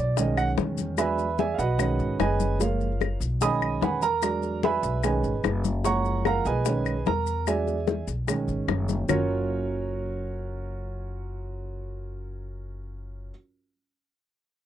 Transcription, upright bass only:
Already playing: B1
0.57 E2
1.58 B1
1.99 G#1
2.20 F#1
3.20 B1
3.81 E2
4.83 B1
5.24 G#1
5.44 F#1
6.45 B1
7.06 E2
8.07 B1
8.48 G#1
8.68 F#1
9.09 F#1

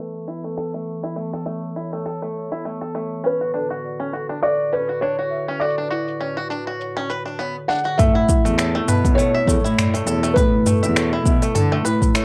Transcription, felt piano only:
3.26 B4
4.42 D5
4.73 B4
5.01 C#5
5.60 D5
7.68 F#5
7.98 E5
9.15 C#5
10.34 B4

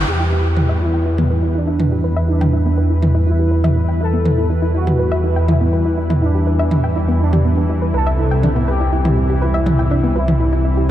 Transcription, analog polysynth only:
0.07 G4
0.81 E4
1.55 D4
2.29 D4
3.27 E4
4.01 A4
4.75 F#4
5.48 E4
6.22 D4
7.20 D4
7.94 A4
8.68 G4
9.42 E4
10.15 E4

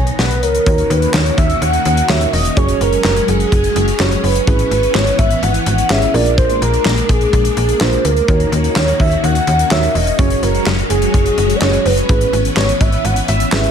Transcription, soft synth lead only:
Already playing: C#5
0.19 B4
0.42 A#4
0.90 B4
1.14 C#5
1.38 E5
1.62 F#5
2.09 E5
2.33 D#5
2.57 C#5
2.81 A#4
3.28 G#4
4.00 C#5
4.23 B4
4.95 C#5
5.19 E5
5.42 F#5
5.90 E5
6.14 D5
6.38 C5
6.61 A#4
7.09 G#4
7.81 C5
8.04 A#4
8.76 C#5
9.00 E5
9.23 F#5
9.71 E5
9.95 D#5
10.19 C#5
10.43 A#4
10.90 G#4
11.56 D#5
11.62 C#5
11.85 B4
12.57 C#5
12.80 E5
13.04 F#5
13.28 E5

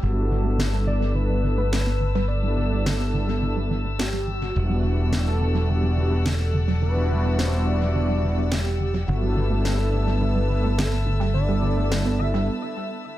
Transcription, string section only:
Already playing: E6
0.03 B4 A5
4.56 D5 F#5
9.07 B4 E5 A5 E6

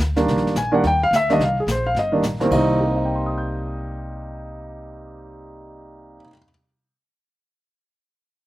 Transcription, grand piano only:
0.16 D#3 G3 A#3 D4
0.58 G#5
0.72 D#3 G3 A#3 D4 F#5
0.87 G5
1.03 F5
1.16 E5
1.30 D#3 G3 A#3 D4 D#5
1.44 F5
1.60 G#4
1.71 C5
1.87 F5
1.99 D#5
2.12 D#3 G3 A#3 D4
2.40 C2 D#3 G3 A#3 C4
2.46 C3 G3
2.53 A#3 D#5
2.58 D#4
2.80 G4
2.88 C5
2.96 D#5
3.05 G5
3.15 C6
3.26 D#6
3.38 G6

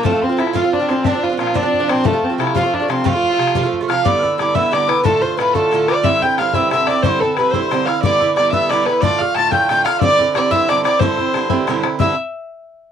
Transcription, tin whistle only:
0.04 A5
0.22 C6
0.39 E5
0.54 F5
0.73 D5
0.89 C6
1.04 E5
1.08 D5
1.22 F5
1.38 F5
1.56 D5
1.89 C6
2.06 A5
2.56 F5
2.75 D5
2.90 C6
3.06 F5 G5
3.88 F6
4.04 D6
4.19 F6
4.23 E6
4.40 D6
4.55 E6
4.72 D6
5.05 A5
5.22 C6
5.39 B5
5.54 A5
5.88 D6
6.04 E6
6.22 G6
6.38 F6
6.55 E6
6.72 E6
6.89 D6
7.04 C6
7.22 A5
7.38 B5
7.54 C6
7.89 F6
8.03 D6
8.38 D6
8.53 E6
8.71 D6
8.87 B5
9.03 D6
9.21 F6
9.37 A6
9.52 G6
9.70 G6
9.85 F6
10.01 E6
10.05 D6
10.50 E6
10.69 D6
10.85 D6
11.02 C6 D6
11.99 E6

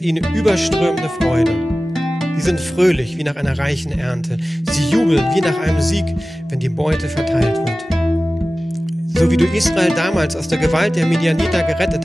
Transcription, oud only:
0.23 D4
0.48 E4
0.72 G4
0.97 F#4
1.21 E4
1.46 D4
1.95 C4
2.21 D4
2.45 C4
4.67 D4
4.92 E4
5.17 G4
5.43 F#4
5.68 E4
6.92 D4
7.17 E4
7.42 G4
7.67 F#4
7.91 E4
9.16 B3
9.41 C4
9.66 E4
9.90 D4
10.52 C4
10.64 B3
11.02 C4
11.14 D4
11.39 E4
11.45 F#4
11.53 E4

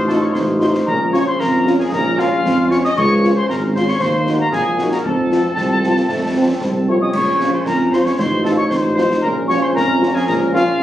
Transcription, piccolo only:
0.07 A5
0.20 C#6
0.32 C6
0.60 C6
0.86 A#5
1.13 C#6
1.27 C6
1.40 A#5
1.79 G#5
1.93 A#5
2.19 F5
2.71 C#6
2.84 D#6
2.97 C#6
3.37 C6
3.50 A#5
3.76 C6
3.89 C#6
4.01 C6
4.41 A#5
4.53 G#5
4.93 A#5
5.06 A5
6.89 C#6
7.02 D#6
7.15 C#6
7.54 C6
7.67 A#5
7.94 C6
8.06 C#6
8.19 C6
8.46 A5
8.57 C#6
8.70 C6
8.96 C6
9.21 A#5
9.48 C#6
9.61 C6
9.75 A#5
10.15 G#5
10.28 A#5
10.55 F5

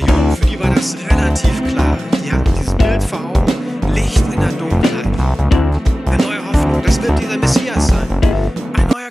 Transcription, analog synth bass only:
0.08 D2
0.64 C2
1.11 D2
1.65 D2
1.79 D2
2.32 C2
2.46 F1
2.67 F#1
2.80 G1
3.35 F1
3.82 G1
4.16 G1
4.37 G1
4.71 F1
5.05 G1
5.18 C2
5.39 C#2
5.52 D2
6.07 C2
6.54 D2
6.88 D2
7.09 D2
7.43 C2
7.76 D2
7.89 F1
8.10 F#1
8.23 G1
8.78 F1

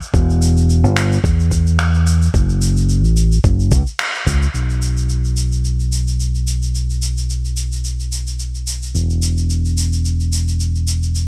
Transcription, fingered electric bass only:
0.14 E1
0.84 G1
1.24 E2
2.34 F#1
3.04 A1
3.44 F#1
3.72 C#2
4.27 C#2
4.54 B1
8.95 E1

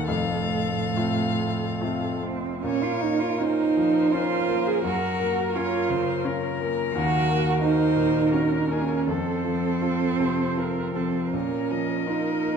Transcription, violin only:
0.09 F5
2.65 C#5
3.42 C5
4.87 A#4
5.56 C#5
5.90 C5
6.26 A#4
7.63 C5
8.33 A#4
8.71 G#4
9.09 A4
11.35 A#4
11.71 D#5

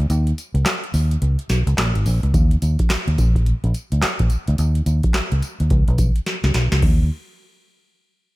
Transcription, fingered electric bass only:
0.10 D#2
0.54 C#2
0.94 D#2
1.22 C#2
1.50 B1
1.67 C#2
1.78 A#1
1.95 G#1
2.06 A#1
2.23 C#2
2.34 D#2
2.62 D#2
2.90 muted fingered electric bass stroke
3.08 D#2
3.18 A#1
3.64 A#1
3.92 D2
4.03 muted fingered electric bass stroke
4.20 A#1
4.48 D2
4.59 D#2
4.86 D#2
5.32 C#2
5.60 D#2
5.71 C#2
5.88 B1
6.44 C#2
6.55 B1
6.72 C#2
6.83 D#2

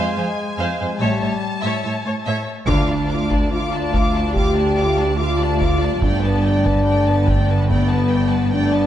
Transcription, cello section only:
0.17 F2
0.59 F2
0.80 F2
1.00 A2
1.21 A2
1.64 A2
1.84 A2
2.05 A2
2.26 A2
2.68 D2
6.02 G2

